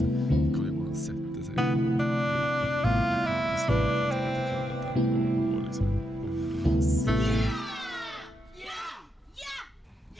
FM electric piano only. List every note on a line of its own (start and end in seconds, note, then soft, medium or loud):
0.00 0.32 C3 loud
0.00 0.32 G3 medium
0.00 0.30 A3 medium
0.00 0.33 B3 medium
0.00 0.32 E4 loud
0.29 1.52 D3 medium
0.29 1.52 F3 medium
0.29 1.52 A3 medium
0.29 1.53 C4 medium
0.29 1.53 E4 loud
1.56 2.80 C3 medium
1.56 2.79 D3 medium
1.56 2.79 F3 medium
1.56 2.79 A3 medium
1.56 2.80 E4 loud
2.84 3.63 C3 medium
2.84 3.64 G3 medium
2.84 3.64 A3 medium
2.84 3.64 B3 medium
2.84 3.64 E5 medium
3.67 4.90 C3 medium
3.67 4.90 G3 medium
3.67 4.91 A3 medium
3.67 4.91 E4 medium
3.67 4.91 B4 medium
4.95 5.14 C3 medium
4.95 5.14 G3 medium
4.95 5.15 A3 medium
4.95 5.15 B3 medium
4.95 5.15 E4 loud
6.64 7.02 C3 medium
6.64 7.02 G3 medium
6.64 7.02 A3 medium
6.64 7.02 B3 medium
6.64 7.02 E4 loud
7.04 7.37 C3 medium
7.04 7.38 G3 medium
7.04 7.38 A3 medium
7.04 7.39 B3 medium
7.09 7.39 E4 loud